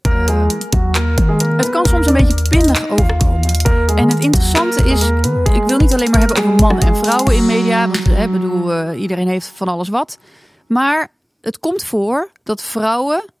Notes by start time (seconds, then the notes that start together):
0.05 D#2 A#3 A#4, kick, closed hi-hat
0.28 G#3 G#4, closed hi-hat
0.50 closed hi-hat
0.61 closed hi-hat
0.72 D#2 F#3 F#4, kick, closed hi-hat
0.95 A#3 A#4, clap, closed hi-hat
1.18 D#3, kick, closed hi-hat
1.29 G#3 G#4
1.40 A#3 A#4, closed hi-hat
1.63 B3 B4, closed hi-hat
1.85 D#2 A#3 A#4, kick, closed hi-hat
2.08 D4 D5, closed hi-hat
2.19 D#2, kick
2.31 closed hi-hat
2.38 closed hi-hat
2.46 closed hi-hat
2.53 D#2 D#4 D#5, kick, closed hi-hat, open hi-hat
2.61 closed hi-hat
2.64 closed hi-hat
2.68 closed hi-hat
2.76 clap, closed hi-hat
2.98 D#2 F4 F5, kick, closed hi-hat
3.09 cross-stick
3.21 D#2, kick, closed hi-hat
3.43 closed hi-hat
3.49 closed hi-hat
3.55 closed hi-hat
3.60 closed hi-hat
3.65 D#2 A#3 A#4, kick, closed hi-hat
3.88 G#3 G#4, closed hi-hat
4.00 D#3
4.11 closed hi-hat
4.22 closed hi-hat
4.33 D#2 F#3 F#4, kick, closed hi-hat
4.56 A#3 A#4, clap, closed hi-hat
4.79 D#2, kick, closed hi-hat
4.90 G#3 G#4
5.01 A#3 A#4, closed hi-hat
5.24 D#3 B3 B4, closed hi-hat
5.35 D#2
5.46 G#3 G#4, kick, closed hi-hat
5.69 B3 B4, closed hi-hat
5.80 kick
5.91 closed hi-hat
5.99 closed hi-hat
6.07 closed hi-hat
6.14 A#3 A#4, kick, closed hi-hat
6.22 closed hi-hat
6.29 closed hi-hat
6.36 G#3 G#4, clap, closed hi-hat
6.59 kick, closed hi-hat
6.70 F#3 F#4, cross-stick
6.82 G#3 G#4, kick, closed hi-hat
7.04 closed hi-hat, open hi-hat
7.12 closed hi-hat
7.19 closed hi-hat
7.27 F#3, kick, crash
7.94 snare
8.06 kick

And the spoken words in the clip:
ehm, het kan soms een beetje pinnig overkomen. En het interessante is. Ik wil niet alleen maar hebben over mannen en vrouwen in media. Want ik bedoel, eh, iedereen heeft van alles wat. Maar het komt voor dat vrouwen